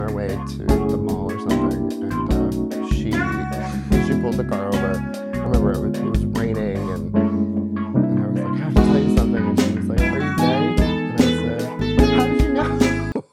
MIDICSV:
0, 0, Header, 1, 7, 480
1, 0, Start_track
1, 0, Key_signature, 4, "major"
1, 0, Tempo, 807537
1, 1371, Time_signature, 4, 2, 24, 8
1, 7799, End_track
2, 0, Start_track
2, 0, Title_t, "Sitar"
2, 0, Program_c, 0, 104
2, 1864, Note_on_c, 0, 66, 91
2, 2314, Note_off_c, 0, 66, 0
2, 2342, Note_on_c, 0, 64, 93
2, 2815, Note_off_c, 0, 64, 0
2, 2817, Note_on_c, 0, 61, 72
2, 4710, Note_off_c, 0, 61, 0
2, 5942, Note_on_c, 0, 64, 92
2, 6059, Note_off_c, 0, 64, 0
2, 6063, Note_on_c, 0, 66, 85
2, 6168, Note_off_c, 0, 66, 0
2, 6187, Note_on_c, 0, 68, 86
2, 6424, Note_off_c, 0, 68, 0
2, 6426, Note_on_c, 0, 69, 83
2, 6663, Note_off_c, 0, 69, 0
2, 6665, Note_on_c, 0, 71, 96
2, 7018, Note_off_c, 0, 71, 0
2, 7021, Note_on_c, 0, 69, 88
2, 7126, Note_off_c, 0, 69, 0
2, 7146, Note_on_c, 0, 68, 104
2, 7617, Note_on_c, 0, 64, 96
2, 7630, Note_off_c, 0, 68, 0
2, 7799, Note_off_c, 0, 64, 0
2, 7799, End_track
3, 0, Start_track
3, 0, Title_t, "Clean electric guitar"
3, 0, Program_c, 1, 27
3, 165, Note_on_c, 1, 59, 74
3, 168, Note_on_c, 1, 62, 74
3, 171, Note_on_c, 1, 65, 72
3, 172, Note_on_c, 1, 73, 70
3, 244, Note_off_c, 1, 59, 0
3, 246, Note_off_c, 1, 62, 0
3, 247, Note_off_c, 1, 65, 0
3, 248, Note_off_c, 1, 73, 0
3, 410, Note_on_c, 1, 57, 62
3, 411, Note_on_c, 1, 64, 67
3, 413, Note_on_c, 1, 66, 71
3, 415, Note_on_c, 1, 73, 71
3, 486, Note_off_c, 1, 57, 0
3, 487, Note_off_c, 1, 64, 0
3, 488, Note_off_c, 1, 66, 0
3, 489, Note_off_c, 1, 73, 0
3, 769, Note_on_c, 1, 73, 46
3, 772, Note_on_c, 1, 66, 48
3, 776, Note_on_c, 1, 64, 42
3, 777, Note_on_c, 1, 57, 37
3, 829, Note_off_c, 1, 73, 0
3, 831, Note_off_c, 1, 66, 0
3, 833, Note_off_c, 1, 57, 0
3, 833, Note_off_c, 1, 64, 0
3, 892, Note_on_c, 1, 58, 68
3, 894, Note_on_c, 1, 62, 64
3, 896, Note_on_c, 1, 64, 78
3, 898, Note_on_c, 1, 72, 65
3, 968, Note_off_c, 1, 58, 0
3, 969, Note_off_c, 1, 62, 0
3, 970, Note_off_c, 1, 64, 0
3, 971, Note_off_c, 1, 72, 0
3, 1251, Note_on_c, 1, 72, 55
3, 1256, Note_on_c, 1, 64, 51
3, 1258, Note_on_c, 1, 62, 48
3, 1261, Note_on_c, 1, 58, 41
3, 1311, Note_off_c, 1, 72, 0
3, 1313, Note_off_c, 1, 64, 0
3, 1314, Note_off_c, 1, 62, 0
3, 1315, Note_off_c, 1, 58, 0
3, 1608, Note_on_c, 1, 57, 62
3, 1610, Note_on_c, 1, 63, 57
3, 1615, Note_on_c, 1, 66, 62
3, 1615, Note_on_c, 1, 73, 63
3, 1686, Note_off_c, 1, 57, 0
3, 1687, Note_off_c, 1, 63, 0
3, 1689, Note_off_c, 1, 66, 0
3, 1689, Note_off_c, 1, 73, 0
3, 2087, Note_on_c, 1, 57, 57
3, 2089, Note_on_c, 1, 63, 67
3, 2092, Note_on_c, 1, 66, 71
3, 2094, Note_on_c, 1, 73, 71
3, 2165, Note_off_c, 1, 57, 0
3, 2166, Note_off_c, 1, 63, 0
3, 2168, Note_off_c, 1, 66, 0
3, 2169, Note_off_c, 1, 73, 0
3, 2326, Note_on_c, 1, 61, 61
3, 2328, Note_on_c, 1, 66, 64
3, 2331, Note_on_c, 1, 68, 70
3, 2334, Note_on_c, 1, 73, 70
3, 2405, Note_off_c, 1, 61, 0
3, 2406, Note_off_c, 1, 66, 0
3, 2407, Note_off_c, 1, 68, 0
3, 2409, Note_off_c, 1, 73, 0
3, 2690, Note_on_c, 1, 73, 48
3, 2692, Note_on_c, 1, 68, 49
3, 2696, Note_on_c, 1, 66, 46
3, 2697, Note_on_c, 1, 61, 40
3, 2750, Note_off_c, 1, 73, 0
3, 2751, Note_off_c, 1, 68, 0
3, 2753, Note_off_c, 1, 66, 0
3, 2754, Note_off_c, 1, 61, 0
3, 2809, Note_on_c, 1, 61, 53
3, 2812, Note_on_c, 1, 66, 71
3, 2816, Note_on_c, 1, 68, 76
3, 2818, Note_on_c, 1, 73, 68
3, 2886, Note_off_c, 1, 61, 0
3, 2888, Note_off_c, 1, 66, 0
3, 2890, Note_off_c, 1, 68, 0
3, 2891, Note_off_c, 1, 73, 0
3, 3169, Note_on_c, 1, 73, 51
3, 3171, Note_on_c, 1, 68, 51
3, 3174, Note_on_c, 1, 66, 49
3, 3176, Note_on_c, 1, 61, 39
3, 3230, Note_off_c, 1, 73, 0
3, 3231, Note_off_c, 1, 68, 0
3, 3232, Note_off_c, 1, 66, 0
3, 3233, Note_off_c, 1, 61, 0
3, 3529, Note_on_c, 1, 59, 55
3, 3532, Note_on_c, 1, 62, 68
3, 3534, Note_on_c, 1, 65, 71
3, 3535, Note_on_c, 1, 73, 67
3, 3606, Note_off_c, 1, 59, 0
3, 3608, Note_off_c, 1, 62, 0
3, 3609, Note_off_c, 1, 65, 0
3, 3609, Note_off_c, 1, 73, 0
3, 4009, Note_on_c, 1, 59, 69
3, 4012, Note_on_c, 1, 62, 72
3, 4014, Note_on_c, 1, 65, 73
3, 4018, Note_on_c, 1, 73, 73
3, 4086, Note_off_c, 1, 59, 0
3, 4088, Note_off_c, 1, 62, 0
3, 4088, Note_off_c, 1, 65, 0
3, 4090, Note_off_c, 1, 73, 0
3, 4253, Note_on_c, 1, 61, 67
3, 4256, Note_on_c, 1, 64, 66
3, 4258, Note_on_c, 1, 69, 72
3, 4259, Note_on_c, 1, 73, 74
3, 4328, Note_off_c, 1, 61, 0
3, 4329, Note_off_c, 1, 64, 0
3, 4330, Note_off_c, 1, 69, 0
3, 4331, Note_off_c, 1, 73, 0
3, 4615, Note_on_c, 1, 73, 51
3, 4618, Note_on_c, 1, 64, 47
3, 4618, Note_on_c, 1, 69, 46
3, 4621, Note_on_c, 1, 61, 41
3, 4672, Note_off_c, 1, 73, 0
3, 4674, Note_off_c, 1, 64, 0
3, 4674, Note_off_c, 1, 69, 0
3, 4675, Note_off_c, 1, 61, 0
3, 4967, Note_on_c, 1, 58, 70
3, 4971, Note_on_c, 1, 62, 75
3, 4974, Note_on_c, 1, 64, 71
3, 4975, Note_on_c, 1, 72, 73
3, 5045, Note_off_c, 1, 58, 0
3, 5047, Note_off_c, 1, 62, 0
3, 5048, Note_off_c, 1, 64, 0
3, 5049, Note_off_c, 1, 72, 0
3, 5206, Note_on_c, 1, 59, 60
3, 5209, Note_on_c, 1, 63, 66
3, 5212, Note_on_c, 1, 68, 82
3, 5214, Note_on_c, 1, 71, 76
3, 5284, Note_off_c, 1, 59, 0
3, 5286, Note_off_c, 1, 63, 0
3, 5287, Note_off_c, 1, 68, 0
3, 5288, Note_off_c, 1, 71, 0
3, 5568, Note_on_c, 1, 71, 59
3, 5570, Note_on_c, 1, 68, 57
3, 5572, Note_on_c, 1, 63, 51
3, 5573, Note_on_c, 1, 59, 50
3, 5628, Note_off_c, 1, 71, 0
3, 5629, Note_off_c, 1, 68, 0
3, 5630, Note_off_c, 1, 63, 0
3, 5631, Note_off_c, 1, 59, 0
3, 5923, Note_on_c, 1, 59, 72
3, 5924, Note_on_c, 1, 63, 69
3, 5927, Note_on_c, 1, 68, 68
3, 5929, Note_on_c, 1, 71, 73
3, 6002, Note_off_c, 1, 59, 0
3, 6002, Note_off_c, 1, 63, 0
3, 6004, Note_off_c, 1, 68, 0
3, 6005, Note_off_c, 1, 71, 0
3, 6402, Note_on_c, 1, 59, 66
3, 6408, Note_on_c, 1, 63, 78
3, 6409, Note_on_c, 1, 68, 76
3, 6410, Note_on_c, 1, 71, 79
3, 6481, Note_off_c, 1, 59, 0
3, 6484, Note_off_c, 1, 63, 0
3, 6485, Note_off_c, 1, 68, 0
3, 6485, Note_off_c, 1, 71, 0
3, 6883, Note_on_c, 1, 59, 76
3, 6886, Note_on_c, 1, 63, 82
3, 6890, Note_on_c, 1, 68, 79
3, 6892, Note_on_c, 1, 71, 82
3, 6961, Note_off_c, 1, 59, 0
3, 6963, Note_off_c, 1, 63, 0
3, 6965, Note_off_c, 1, 68, 0
3, 6966, Note_off_c, 1, 71, 0
3, 7123, Note_on_c, 1, 52, 81
3, 7126, Note_on_c, 1, 57, 68
3, 7128, Note_on_c, 1, 61, 84
3, 7130, Note_on_c, 1, 68, 85
3, 7201, Note_off_c, 1, 52, 0
3, 7203, Note_off_c, 1, 57, 0
3, 7204, Note_off_c, 1, 61, 0
3, 7205, Note_off_c, 1, 68, 0
3, 7484, Note_on_c, 1, 68, 56
3, 7488, Note_on_c, 1, 61, 58
3, 7490, Note_on_c, 1, 57, 45
3, 7493, Note_on_c, 1, 52, 51
3, 7545, Note_off_c, 1, 68, 0
3, 7547, Note_off_c, 1, 61, 0
3, 7548, Note_off_c, 1, 57, 0
3, 7549, Note_off_c, 1, 52, 0
3, 7799, End_track
4, 0, Start_track
4, 0, Title_t, "Reed electric piano"
4, 0, Program_c, 2, 4
4, 0, Control_c, 2, 64, 127
4, 0, Note_on_c, 2, 59, 64
4, 0, Note_on_c, 2, 62, 66
4, 0, Note_on_c, 2, 65, 61
4, 0, Note_on_c, 2, 68, 73
4, 137, Note_off_c, 2, 59, 0
4, 139, Note_off_c, 2, 62, 0
4, 142, Note_off_c, 2, 65, 0
4, 145, Note_off_c, 2, 68, 0
4, 403, Note_on_c, 2, 57, 80
4, 409, Note_on_c, 2, 61, 77
4, 415, Note_on_c, 2, 64, 64
4, 419, Control_c, 2, 64, 0
4, 419, Note_on_c, 2, 68, 91
4, 522, Control_c, 2, 64, 127
4, 881, Note_on_c, 2, 58, 77
4, 886, Note_off_c, 2, 64, 0
4, 887, Note_off_c, 2, 57, 0
4, 888, Note_on_c, 2, 62, 73
4, 890, Note_off_c, 2, 61, 0
4, 893, Note_on_c, 2, 64, 75
4, 895, Note_off_c, 2, 68, 0
4, 899, Control_c, 2, 64, 0
4, 900, Note_on_c, 2, 67, 81
4, 986, Control_c, 2, 64, 127
4, 1270, Note_off_c, 2, 58, 0
4, 1274, Note_off_c, 2, 62, 0
4, 1276, Note_off_c, 2, 64, 0
4, 1280, Note_off_c, 2, 67, 0
4, 1361, Note_on_c, 2, 57, 79
4, 1364, Note_on_c, 2, 61, 71
4, 1370, Note_on_c, 2, 63, 74
4, 1374, Note_on_c, 2, 66, 85
4, 1378, Control_c, 2, 64, 0
4, 1497, Control_c, 2, 64, 127
4, 2056, Note_off_c, 2, 57, 0
4, 2058, Note_off_c, 2, 61, 0
4, 2061, Note_off_c, 2, 63, 0
4, 2063, Note_off_c, 2, 66, 0
4, 2321, Note_on_c, 2, 56, 69
4, 2327, Note_on_c, 2, 59, 61
4, 2332, Note_on_c, 2, 61, 56
4, 2336, Note_on_c, 2, 66, 69
4, 2339, Control_c, 2, 64, 0
4, 2453, Control_c, 2, 64, 127
4, 3016, Note_off_c, 2, 56, 0
4, 3019, Note_off_c, 2, 59, 0
4, 3022, Note_off_c, 2, 61, 0
4, 3024, Note_off_c, 2, 66, 0
4, 3282, Note_on_c, 2, 56, 63
4, 3285, Note_on_c, 2, 59, 61
4, 3293, Note_on_c, 2, 50, 56
4, 3297, Note_on_c, 2, 65, 74
4, 3299, Control_c, 2, 64, 0
4, 3412, Control_c, 2, 64, 127
4, 3976, Note_off_c, 2, 56, 0
4, 3978, Note_off_c, 2, 59, 0
4, 3982, Note_off_c, 2, 50, 0
4, 3984, Note_off_c, 2, 65, 0
4, 4240, Note_on_c, 2, 42, 80
4, 4245, Note_on_c, 2, 56, 75
4, 4248, Note_on_c, 2, 57, 73
4, 4253, Note_on_c, 2, 61, 72
4, 4258, Control_c, 2, 64, 0
4, 4258, Note_on_c, 2, 64, 76
4, 4371, Control_c, 2, 64, 127
4, 4721, Note_on_c, 2, 48, 77
4, 4725, Note_off_c, 2, 42, 0
4, 4727, Note_on_c, 2, 55, 76
4, 4728, Note_off_c, 2, 56, 0
4, 4729, Note_off_c, 2, 57, 0
4, 4730, Note_on_c, 2, 58, 64
4, 4731, Note_off_c, 2, 61, 0
4, 4732, Note_on_c, 2, 62, 69
4, 4734, Note_off_c, 2, 64, 0
4, 4737, Note_on_c, 2, 63, 67
4, 4738, Control_c, 2, 64, 0
4, 4772, Note_off_c, 2, 63, 0
4, 4776, Note_on_c, 2, 64, 77
4, 4854, Control_c, 2, 64, 127
4, 5109, Note_off_c, 2, 48, 0
4, 5112, Note_off_c, 2, 55, 0
4, 5114, Note_off_c, 2, 58, 0
4, 5115, Note_off_c, 2, 62, 0
4, 5137, Note_off_c, 2, 64, 0
4, 5206, Note_on_c, 2, 56, 94
4, 5212, Note_on_c, 2, 59, 86
4, 5215, Note_on_c, 2, 63, 80
4, 5219, Control_c, 2, 64, 0
4, 5221, Note_on_c, 2, 66, 99
4, 5329, Control_c, 2, 64, 127
4, 5897, Note_off_c, 2, 56, 0
4, 5900, Note_off_c, 2, 59, 0
4, 5902, Note_off_c, 2, 63, 0
4, 5905, Note_off_c, 2, 66, 0
4, 6162, Note_on_c, 2, 52, 70
4, 6168, Note_on_c, 2, 59, 68
4, 6171, Note_on_c, 2, 63, 65
4, 6179, Note_on_c, 2, 80, 80
4, 6855, Note_off_c, 2, 52, 0
4, 6857, Note_off_c, 2, 59, 0
4, 6859, Note_off_c, 2, 63, 0
4, 6863, Note_off_c, 2, 80, 0
4, 7118, Note_on_c, 2, 59, 76
4, 7121, Note_on_c, 2, 61, 75
4, 7127, Note_on_c, 2, 64, 69
4, 7133, Note_on_c, 2, 68, 83
4, 7136, Control_c, 2, 64, 0
4, 7254, Control_c, 2, 64, 127
4, 7799, Note_off_c, 2, 59, 0
4, 7799, Note_off_c, 2, 61, 0
4, 7799, Note_off_c, 2, 64, 0
4, 7799, Note_off_c, 2, 68, 0
4, 7799, End_track
5, 0, Start_track
5, 0, Title_t, "Fingered electric bass"
5, 0, Program_c, 3, 33
5, 0, Note_on_c, 3, 37, 74
5, 387, Note_off_c, 3, 37, 0
5, 413, Note_on_c, 3, 30, 98
5, 599, Note_off_c, 3, 30, 0
5, 649, Note_on_c, 3, 28, 80
5, 743, Note_off_c, 3, 28, 0
5, 890, Note_on_c, 3, 36, 83
5, 1078, Note_off_c, 3, 36, 0
5, 1251, Note_on_c, 3, 33, 80
5, 1345, Note_off_c, 3, 33, 0
5, 1371, Note_on_c, 3, 35, 85
5, 1558, Note_off_c, 3, 35, 0
5, 1733, Note_on_c, 3, 37, 92
5, 2308, Note_off_c, 3, 37, 0
5, 2332, Note_on_c, 3, 40, 88
5, 2519, Note_off_c, 3, 40, 0
5, 2577, Note_on_c, 3, 37, 89
5, 2668, Note_off_c, 3, 37, 0
5, 2813, Note_on_c, 3, 37, 79
5, 2999, Note_off_c, 3, 37, 0
5, 3174, Note_on_c, 3, 35, 79
5, 3266, Note_off_c, 3, 35, 0
5, 3293, Note_on_c, 3, 37, 90
5, 3479, Note_off_c, 3, 37, 0
5, 3656, Note_on_c, 3, 32, 78
5, 4229, Note_off_c, 3, 32, 0
5, 5213, Note_on_c, 3, 40, 90
5, 5399, Note_off_c, 3, 40, 0
5, 5575, Note_on_c, 3, 42, 89
5, 6147, Note_off_c, 3, 42, 0
5, 6170, Note_on_c, 3, 44, 89
5, 6356, Note_off_c, 3, 44, 0
5, 6410, Note_on_c, 3, 40, 102
5, 6503, Note_off_c, 3, 40, 0
5, 6649, Note_on_c, 3, 40, 90
5, 6835, Note_off_c, 3, 40, 0
5, 7010, Note_on_c, 3, 32, 99
5, 7103, Note_off_c, 3, 32, 0
5, 7128, Note_on_c, 3, 33, 96
5, 7315, Note_off_c, 3, 33, 0
5, 7494, Note_on_c, 3, 32, 89
5, 7799, Note_off_c, 3, 32, 0
5, 7799, End_track
6, 0, Start_track
6, 0, Title_t, "Muted clean electric guitar strokes"
6, 49, Note_on_c, 9, 29, 43
6, 108, Note_off_c, 9, 29, 0
6, 289, Note_on_c, 9, 29, 43
6, 349, Note_off_c, 9, 29, 0
6, 649, Note_on_c, 9, 29, 33
6, 709, Note_off_c, 9, 29, 0
6, 1132, Note_on_c, 9, 29, 31
6, 1192, Note_off_c, 9, 29, 0
6, 1965, Note_on_c, 9, 29, 33
6, 2025, Note_off_c, 9, 29, 0
6, 2204, Note_on_c, 9, 29, 34
6, 2263, Note_off_c, 9, 29, 0
6, 2570, Note_on_c, 9, 29, 25
6, 2630, Note_off_c, 9, 29, 0
6, 3050, Note_on_c, 9, 29, 36
6, 3109, Note_off_c, 9, 29, 0
6, 3888, Note_on_c, 9, 29, 36
6, 3948, Note_off_c, 9, 29, 0
6, 4136, Note_on_c, 9, 29, 35
6, 4195, Note_off_c, 9, 29, 0
6, 4497, Note_on_c, 9, 29, 29
6, 4557, Note_off_c, 9, 29, 0
6, 4857, Note_on_c, 9, 29, 40
6, 4916, Note_off_c, 9, 29, 0
6, 5091, Note_on_c, 9, 29, 35
6, 5150, Note_off_c, 9, 29, 0
6, 5449, Note_on_c, 9, 29, 33
6, 5509, Note_off_c, 9, 29, 0
6, 5806, Note_on_c, 9, 29, 52
6, 5866, Note_off_c, 9, 29, 0
6, 6043, Note_on_c, 9, 29, 41
6, 6102, Note_off_c, 9, 29, 0
6, 6284, Note_on_c, 9, 29, 42
6, 6343, Note_off_c, 9, 29, 0
6, 6526, Note_on_c, 9, 29, 34
6, 6585, Note_off_c, 9, 29, 0
6, 6767, Note_on_c, 9, 29, 42
6, 6826, Note_off_c, 9, 29, 0
6, 7008, Note_on_c, 9, 29, 38
6, 7067, Note_off_c, 9, 29, 0
6, 7369, Note_on_c, 9, 29, 26
6, 7428, Note_off_c, 9, 29, 0
6, 7725, Note_on_c, 9, 29, 51
6, 7784, Note_off_c, 9, 29, 0
6, 7799, End_track
7, 0, Start_track
7, 0, Title_t, "Drums"
7, 47, Note_on_c, 9, 42, 39
7, 106, Note_off_c, 9, 42, 0
7, 171, Note_on_c, 9, 42, 49
7, 231, Note_off_c, 9, 42, 0
7, 291, Note_on_c, 9, 42, 37
7, 351, Note_off_c, 9, 42, 0
7, 408, Note_on_c, 9, 42, 90
7, 409, Note_on_c, 9, 64, 60
7, 410, Note_on_c, 9, 36, 95
7, 468, Note_off_c, 9, 42, 0
7, 468, Note_off_c, 9, 64, 0
7, 469, Note_off_c, 9, 36, 0
7, 529, Note_on_c, 9, 42, 47
7, 588, Note_off_c, 9, 42, 0
7, 645, Note_on_c, 9, 42, 62
7, 647, Note_on_c, 9, 62, 47
7, 647, Note_on_c, 9, 64, 68
7, 705, Note_off_c, 9, 42, 0
7, 707, Note_off_c, 9, 62, 0
7, 707, Note_off_c, 9, 64, 0
7, 766, Note_on_c, 9, 42, 41
7, 825, Note_off_c, 9, 42, 0
7, 887, Note_on_c, 9, 42, 83
7, 891, Note_on_c, 9, 63, 62
7, 898, Note_on_c, 9, 37, 112
7, 946, Note_off_c, 9, 42, 0
7, 951, Note_off_c, 9, 63, 0
7, 957, Note_off_c, 9, 37, 0
7, 1014, Note_on_c, 9, 42, 56
7, 1074, Note_off_c, 9, 42, 0
7, 1130, Note_on_c, 9, 42, 70
7, 1189, Note_off_c, 9, 42, 0
7, 1243, Note_on_c, 9, 63, 59
7, 1252, Note_on_c, 9, 42, 43
7, 1302, Note_off_c, 9, 63, 0
7, 1312, Note_off_c, 9, 42, 0
7, 1371, Note_on_c, 9, 36, 82
7, 1372, Note_on_c, 9, 42, 76
7, 1430, Note_off_c, 9, 36, 0
7, 1431, Note_off_c, 9, 42, 0
7, 1495, Note_on_c, 9, 42, 58
7, 1555, Note_off_c, 9, 42, 0
7, 1612, Note_on_c, 9, 42, 75
7, 1614, Note_on_c, 9, 62, 45
7, 1671, Note_off_c, 9, 42, 0
7, 1673, Note_off_c, 9, 62, 0
7, 1731, Note_on_c, 9, 36, 92
7, 1735, Note_on_c, 9, 42, 48
7, 1791, Note_off_c, 9, 36, 0
7, 1795, Note_off_c, 9, 42, 0
7, 1851, Note_on_c, 9, 63, 59
7, 1853, Note_on_c, 9, 42, 69
7, 1859, Note_on_c, 9, 37, 98
7, 1910, Note_off_c, 9, 63, 0
7, 1912, Note_off_c, 9, 42, 0
7, 1919, Note_off_c, 9, 37, 0
7, 1973, Note_on_c, 9, 42, 37
7, 2032, Note_off_c, 9, 42, 0
7, 2094, Note_on_c, 9, 42, 57
7, 2153, Note_off_c, 9, 42, 0
7, 2209, Note_on_c, 9, 64, 68
7, 2210, Note_on_c, 9, 42, 41
7, 2269, Note_off_c, 9, 64, 0
7, 2270, Note_off_c, 9, 42, 0
7, 2329, Note_on_c, 9, 42, 94
7, 2330, Note_on_c, 9, 36, 84
7, 2389, Note_off_c, 9, 42, 0
7, 2390, Note_off_c, 9, 36, 0
7, 2446, Note_on_c, 9, 42, 47
7, 2505, Note_off_c, 9, 42, 0
7, 2567, Note_on_c, 9, 42, 75
7, 2567, Note_on_c, 9, 62, 48
7, 2567, Note_on_c, 9, 64, 74
7, 2626, Note_off_c, 9, 42, 0
7, 2626, Note_off_c, 9, 62, 0
7, 2626, Note_off_c, 9, 64, 0
7, 2688, Note_on_c, 9, 42, 40
7, 2747, Note_off_c, 9, 42, 0
7, 2805, Note_on_c, 9, 42, 76
7, 2812, Note_on_c, 9, 63, 64
7, 2816, Note_on_c, 9, 37, 109
7, 2864, Note_off_c, 9, 42, 0
7, 2871, Note_off_c, 9, 63, 0
7, 2875, Note_off_c, 9, 37, 0
7, 2934, Note_on_c, 9, 42, 51
7, 2994, Note_off_c, 9, 42, 0
7, 3054, Note_on_c, 9, 42, 72
7, 3113, Note_off_c, 9, 42, 0
7, 3170, Note_on_c, 9, 63, 57
7, 3175, Note_on_c, 9, 42, 40
7, 3230, Note_off_c, 9, 63, 0
7, 3234, Note_off_c, 9, 42, 0
7, 3293, Note_on_c, 9, 36, 92
7, 3293, Note_on_c, 9, 42, 73
7, 3352, Note_off_c, 9, 36, 0
7, 3352, Note_off_c, 9, 42, 0
7, 3412, Note_on_c, 9, 42, 58
7, 3472, Note_off_c, 9, 42, 0
7, 3531, Note_on_c, 9, 42, 72
7, 3538, Note_on_c, 9, 62, 43
7, 3590, Note_off_c, 9, 42, 0
7, 3598, Note_off_c, 9, 62, 0
7, 3653, Note_on_c, 9, 36, 89
7, 3654, Note_on_c, 9, 42, 47
7, 3712, Note_off_c, 9, 36, 0
7, 3714, Note_off_c, 9, 42, 0
7, 3773, Note_on_c, 9, 42, 70
7, 3776, Note_on_c, 9, 63, 67
7, 3779, Note_on_c, 9, 37, 93
7, 3832, Note_off_c, 9, 42, 0
7, 3836, Note_off_c, 9, 63, 0
7, 3839, Note_off_c, 9, 37, 0
7, 3890, Note_on_c, 9, 42, 37
7, 3950, Note_off_c, 9, 42, 0
7, 4013, Note_on_c, 9, 46, 35
7, 4073, Note_off_c, 9, 46, 0
7, 4135, Note_on_c, 9, 42, 37
7, 4194, Note_off_c, 9, 42, 0
7, 5211, Note_on_c, 9, 36, 109
7, 5211, Note_on_c, 9, 49, 76
7, 5217, Note_on_c, 9, 62, 33
7, 5270, Note_off_c, 9, 36, 0
7, 5271, Note_off_c, 9, 49, 0
7, 5277, Note_off_c, 9, 62, 0
7, 5448, Note_on_c, 9, 42, 84
7, 5453, Note_on_c, 9, 36, 92
7, 5455, Note_on_c, 9, 62, 55
7, 5507, Note_off_c, 9, 42, 0
7, 5513, Note_off_c, 9, 36, 0
7, 5515, Note_off_c, 9, 62, 0
7, 5688, Note_on_c, 9, 42, 79
7, 5695, Note_on_c, 9, 38, 104
7, 5696, Note_on_c, 9, 63, 77
7, 5748, Note_off_c, 9, 42, 0
7, 5754, Note_off_c, 9, 38, 0
7, 5755, Note_off_c, 9, 63, 0
7, 5931, Note_on_c, 9, 42, 63
7, 5933, Note_on_c, 9, 36, 94
7, 5990, Note_off_c, 9, 42, 0
7, 5992, Note_off_c, 9, 36, 0
7, 6167, Note_on_c, 9, 42, 104
7, 6227, Note_off_c, 9, 42, 0
7, 6402, Note_on_c, 9, 42, 77
7, 6407, Note_on_c, 9, 62, 61
7, 6407, Note_on_c, 9, 64, 83
7, 6409, Note_on_c, 9, 36, 90
7, 6461, Note_off_c, 9, 42, 0
7, 6467, Note_off_c, 9, 62, 0
7, 6467, Note_off_c, 9, 64, 0
7, 6468, Note_off_c, 9, 36, 0
7, 6643, Note_on_c, 9, 42, 88
7, 6653, Note_on_c, 9, 63, 67
7, 6654, Note_on_c, 9, 38, 127
7, 6702, Note_off_c, 9, 42, 0
7, 6712, Note_off_c, 9, 63, 0
7, 6713, Note_off_c, 9, 38, 0
7, 6889, Note_on_c, 9, 42, 78
7, 6949, Note_off_c, 9, 42, 0
7, 7009, Note_on_c, 9, 63, 66
7, 7068, Note_off_c, 9, 63, 0
7, 7124, Note_on_c, 9, 42, 76
7, 7126, Note_on_c, 9, 36, 112
7, 7133, Note_on_c, 9, 62, 36
7, 7183, Note_off_c, 9, 42, 0
7, 7185, Note_off_c, 9, 36, 0
7, 7192, Note_off_c, 9, 62, 0
7, 7249, Note_on_c, 9, 42, 65
7, 7308, Note_off_c, 9, 42, 0
7, 7363, Note_on_c, 9, 42, 81
7, 7369, Note_on_c, 9, 36, 94
7, 7375, Note_on_c, 9, 62, 53
7, 7422, Note_off_c, 9, 42, 0
7, 7429, Note_off_c, 9, 36, 0
7, 7435, Note_off_c, 9, 62, 0
7, 7607, Note_on_c, 9, 42, 74
7, 7614, Note_on_c, 9, 38, 110
7, 7616, Note_on_c, 9, 63, 70
7, 7667, Note_off_c, 9, 42, 0
7, 7673, Note_off_c, 9, 38, 0
7, 7676, Note_off_c, 9, 63, 0
7, 7799, End_track
0, 0, End_of_file